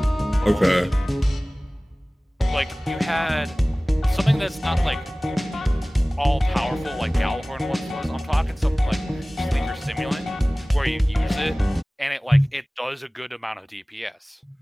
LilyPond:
<<
  \new Staff \with { instrumentName = "Clean electric guitar" } { \time 4/4 \key des \lydian \tempo 4 = 101 r8 <ees' f' ces''>16 r8. <ees' f' ces''>16 r2 r16 | <g' des'' fis''>16 r8 <g' des'' fis''>16 r16 <g' des'' fis''>16 r4 r16 <g' des'' fis''>16 r8. <g' des'' fis''>16 | <g' des'' fis''>16 r8 <g' des'' fis''>16 r16 <g' des'' fis''>16 r4 r16 <g' des'' fis''>16 <g' des'' fis''>16 r16 <g' des'' fis''>16 r16 | <g' des'' fis''>16 r8 <g' des'' fis''>16 r16 <g' des'' fis''>16 r4 r16 <g' des'' fis''>16 r8. <g' des'' fis''>16 |
<g' des'' fis''>16 r8 <g' des'' fis''>16 r16 <g' des'' fis''>16 r4 r16 <g' des'' fis''>16 <g' des'' fis''>16 r16 <g' des'' fis''>16 r16 | }
  \new Staff \with { instrumentName = "Tenor saxophone" } { \time 4/4 \key des \lydian ees'4~ ees'16 r2 r8. | r1 | r1 | r1 |
r1 | }
  \new Staff \with { instrumentName = "Fingered electric bass" } { \clef bass \time 4/4 \key des \lydian r16 des,16 r16 ees,16 des16 r8 des16 r2 | ees,16 r8 ees16 r8 ees,16 r16 ees,16 r16 ees16 r8 ees16 r16 fes,16 | ees,16 r8 ees16 r8 ees,16 r16 ees,16 r16 ees16 r8 ees16 r16 fes,16 | ees,16 r8 ees16 r8 ees,16 r16 ees,16 r16 ees16 r8 ees16 r16 fes,16 |
ees,16 r8 ees16 r8 ees,16 r8 ees16 r16 ees16 r16 ees,16 g,16 fes,16 | }
  \new DrumStaff \with { instrumentName = "Drums" } \drummode { \time 4/4 <hh bd>16 hh16 <hh bd>16 hh16 sn16 hh16 <hh bd>16 <hh sn>16 <cymc bd>4 r4 | <cymc bd>16 hh16 hh16 hh16 sn16 hh16 hh16 <hh sn>16 <hh bd>8 <hh bd>16 <hh bd>16 sn8 hho16 <hh sn>16 | <hh bd>16 hh16 hh16 hh16 sn16 hh16 <hh bd>16 <hh sn>16 <hh bd>16 hh16 <hh bd>16 <hh bd>16 sn8 hho16 <hh sn>16 | <hh bd>16 hh16 hh16 hh16 sn16 hh16 hh16 hh16 <hh bd>16 hh16 <hh bd>16 <hh bd>16 sn8 hho16 <hh sn>16 |
<hh bd>16 hh16 hh16 hh16 sn16 hh16 <hh bd>16 <hh sn>16 <hh bd>16 hh16 <hh bd>16 <hh bd>16 sn16 hh16 <hho bd>16 <hh sn>16 | }
>>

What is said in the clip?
Okay. bit. Like you had something that's not like all powerful like Gjallarhorn once was. I'm talking something like Sleeper Simulant, where you use it and it like it does a good amount of DPS.